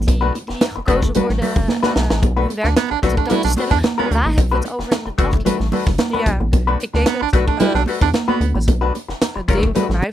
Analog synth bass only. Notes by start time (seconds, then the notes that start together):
0.08 B1
0.50 F#1
0.77 F#1
0.88 F#1
1.16 A1
1.30 A1
1.56 F#1
1.96 B1
2.11 A1
2.23 B1
2.64 D2
2.91 B1
3.03 B1
3.45 B1
3.71 E2
4.11 D2
4.26 A1
4.38 B1
4.79 F#1
5.06 F#1
5.19 F#1
5.45 A1
5.60 A1
5.87 F#1
6.27 B1
6.40 A1
6.53 B1
6.94 D2
7.22 B1
7.33 B1
7.75 B1
8.02 E2
8.41 D2
8.55 A1
8.68 B1
9.09 F#1
9.36 F#1
9.48 F#1
9.89 A1